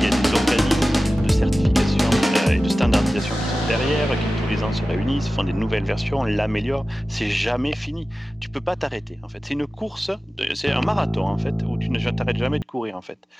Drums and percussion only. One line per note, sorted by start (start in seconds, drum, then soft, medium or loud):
0.01 snare medium
0.12 snare loud
0.12 closed hi-hat medium
0.24 snare loud
0.24 closed hi-hat medium
0.24 low conga medium
0.35 snare loud
0.35 closed hi-hat medium
0.47 snare loud
0.47 closed hi-hat medium
0.58 snare loud
0.58 closed hi-hat medium
0.58 high conga medium
0.58 low conga medium
0.71 snare loud
0.71 closed hi-hat medium
0.71 high conga medium
0.82 snare loud
0.82 closed hi-hat medium
0.95 snare loud
0.95 closed hi-hat medium
1.06 closed hi-hat medium
1.18 low conga medium
1.29 kick loud
1.29 closed hi-hat medium
1.53 closed hi-hat medium
1.53 high conga medium
1.65 kick medium
1.76 snare loud
1.76 closed hi-hat medium
1.99 snare loud
1.99 closed hi-hat medium
2.12 snare loud
2.12 closed hi-hat medium
2.12 low conga medium
2.23 snare loud
2.23 closed hi-hat medium
2.35 snare loud
2.35 closed hi-hat medium
2.46 kick loud
2.46 closed hi-hat medium
2.46 high conga medium
2.59 high conga medium
2.70 closed hi-hat medium
2.82 kick medium
2.82 low conga medium
2.94 snare loud
2.94 closed hi-hat medium
3.06 snare soft
3.06 closed hi-hat medium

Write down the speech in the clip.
Il y a des organismes de certification et de standardisation qui sont derrière, qui tous les ans se réunissent, font des nouvelles versions, l'améliorent. C'est jamais fini. Tu peux pas t'arrêter en fait. C'est une course, c'est un marathon en fait, où tu ne t'arrêtes jamais de courir en fait.